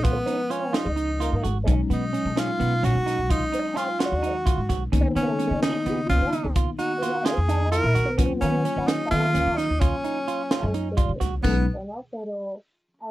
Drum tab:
CC |-------|-------|-------|-------|
HH |xxxxxxx|xxxxxxx|xxxxxxx|xxxxxxx|
SD |---o-o-|---o--o|--oo--o|---oo--|
BD |o------|o------|o----oo|o------|

CC |-------|-------|-------|x------|
HH |xxxxxxx|xxxxxxx|xxxxxxx|-------|
SD |--ooo--|---o--o|---o--o|-------|
BD |o------|o------|o----oo|o------|